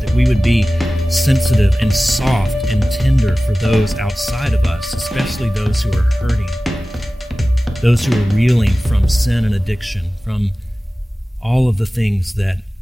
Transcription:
Already playing: synth texture D5
0.07 808-style bass E1, kick, closed hi-hat, mid tom
0.26 closed hi-hat
0.36 kick
0.44 808-style bass E2, closed hi-hat, mid tom
0.62 closed hi-hat
0.67 closed hi-hat
0.81 snare, closed hi-hat, mid tom
0.99 closed hi-hat
1.17 closed hi-hat
1.35 closed hi-hat
1.45 mid tom
1.54 kick, closed hi-hat
1.72 closed hi-hat
1.82 mid tom
1.90 808-style bass E1, closed hi-hat
2.09 closed hi-hat, mid tom
2.14 closed hi-hat
2.19 snare
2.27 snare, closed hi-hat
2.45 closed hi-hat, mid tom
2.63 808-style bass G1, closed hi-hat
2.67 closed hi-hat
2.70 kick, closed hi-hat
2.82 closed hi-hat, mid tom
3.00 kick, closed hi-hat
3.18 closed hi-hat
3.28 kick, mid tom
3.37 closed hi-hat
3.55 closed hi-hat
3.60 closed hi-hat
3.63 closed hi-hat
3.65 closed hi-hat, mid tom
3.67 closed hi-hat
3.69 closed hi-hat
3.71 snare, closed hi-hat
3.73 closed hi-hat
3.76 closed hi-hat
3.91 mid tom
4.10 closed hi-hat
4.28 closed hi-hat, mid tom
4.33 closed hi-hat
4.38 closed hi-hat
4.42 closed hi-hat
4.46 kick, closed hi-hat
4.65 closed hi-hat, mid tom
4.83 closed hi-hat
4.93 mid tom
5.01 closed hi-hat
5.06 closed hi-hat
5.11 snare
5.19 snare, closed hi-hat
5.30 mid tom
5.38 closed hi-hat
5.56 closed hi-hat
5.66 kick, mid tom
5.75 closed hi-hat
5.93 kick, closed hi-hat, mid tom
6.11 closed hi-hat
6.21 kick
6.29 closed hi-hat, mid tom
6.48 closed hi-hat
6.53 closed hi-hat
6.66 snare, closed hi-hat, mid tom
6.84 closed hi-hat
6.88 closed hi-hat
6.90 closed hi-hat
6.94 closed hi-hat, mid tom
6.96 closed hi-hat
7.00 closed hi-hat
7.02 closed hi-hat
7.21 closed hi-hat
7.31 mid tom
7.39 kick, closed hi-hat
7.57 closed hi-hat
7.67 mid tom
7.76 closed hi-hat
7.94 mid tom
7.96 closed hi-hat, mid tom
7.99 mid tom
8.01 snare, mid tom
8.12 snare, closed hi-hat
8.30 closed hi-hat, mid tom
8.49 closed hi-hat
8.59 kick
8.67 closed hi-hat, mid tom
8.69 closed hi-hat
8.72 closed hi-hat
8.74 closed hi-hat
8.77 closed hi-hat
8.79 closed hi-hat
8.81 closed hi-hat
8.83 808-style bass E1, kick, closed hi-hat, impact
9.04 808-style bass E1, kick

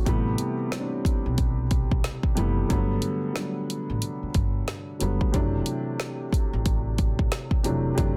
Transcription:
Already playing: upright piano F#4
0.05 upright bass A1, upright piano C3 E3 G3 A3 B3, kick, closed hi-hat
0.38 closed hi-hat
0.70 upright piano E3 G3 A3 C4 C#4, snare, closed hi-hat
0.80 upright piano D4
1.05 kick, closed hi-hat
1.26 upright bass B1
1.38 kick, closed hi-hat
1.71 kick, closed hi-hat
1.91 kick
2.04 snare, closed hi-hat
2.23 kick
2.35 upright bass F#1, upright piano C3 E3 G3 A3 B3, closed hi-hat
2.69 upright bass G1, upright piano D3 F#3 G3 A3 B3, kick, closed hi-hat
3.02 closed hi-hat
3.34 upright piano D3 F#3 G3 A3 D4, snare, closed hi-hat
3.70 closed hi-hat
3.90 upright bass A1
4.02 closed hi-hat
4.23 muted upright bass stroke
4.34 upright bass G1, kick, closed hi-hat
4.68 snare, closed hi-hat
4.99 upright bass F#1, upright piano D3 F#3 G3 A3 B3, closed hi-hat
5.21 kick
5.32 upright bass F#1, upright piano C3 E3 F#3 A3 D4, kick, closed hi-hat
5.66 closed hi-hat
6.00 snare, closed hi-hat
6.33 kick, closed hi-hat
6.53 upright bass A1
6.66 kick, closed hi-hat
6.98 kick, closed hi-hat
7.19 kick
7.32 snare, closed hi-hat
7.51 kick
7.63 upright bass F1, upright piano C3 E3 F#3 A3 D4, closed hi-hat
7.95 upright bass F#1, upright piano C3 E3 F#3 A3 D4, kick, closed hi-hat

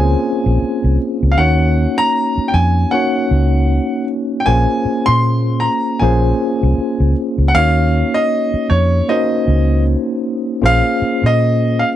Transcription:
Already playing: fingered electric bass C#2, tine electric piano A#3 C4 C#4 F4 G#4 C5 C#5, grand piano G#5
0.46 fingered electric bass A#1
0.62 muted fingered electric bass stroke
0.84 fingered electric bass C2
1.23 fingered electric bass C#2
1.32 grand piano F5
1.37 fingered electric bass D#2, tine electric piano A#3 C#4 D#4 F#4 C#5, grand piano F#5
1.98 grand piano A#5
2.38 muted fingered electric bass stroke
2.48 grand piano G5
2.54 fingered electric bass F2, grand piano G#5
2.91 tine electric piano A#3 C#4 D#4 F#4 C#5, grand piano F#5
3.31 fingered electric bass C#2
4.40 grand piano G5
4.46 fingered electric bass A#1, tine electric piano A#3 C#4 F4 G#4 C5, grand piano G#5
4.85 muted fingered electric bass stroke
5.06 fingered electric bass A#2, grand piano C6
5.60 grand piano A#5
5.99 fingered electric bass A#1, tine electric piano A#3 C#4 F4 G#4, grand piano G#5
6.03 tine electric piano C5
6.63 fingered electric bass C2
6.78 muted fingered electric bass stroke
7.00 fingered electric bass C#2
7.38 fingered electric bass C#2
7.48 grand piano F#5
7.55 fingered electric bass D#2, tine electric piano A#3 C#4 D#4 F#4 C#5, grand piano F5
8.14 grand piano D#5
8.54 muted fingered electric bass stroke
8.70 fingered electric bass F2, grand piano C#5
9.08 tine electric piano A#3 C#4 D#4 F#4 C5, grand piano D#5
9.48 fingered electric bass C#2
10.61 fingered electric bass A#1, tine electric piano A#3 C#4 F4 G#4 C5
10.66 grand piano F5
11.02 muted fingered electric bass stroke
11.23 fingered electric bass A#2, grand piano D#5
11.79 grand piano F5

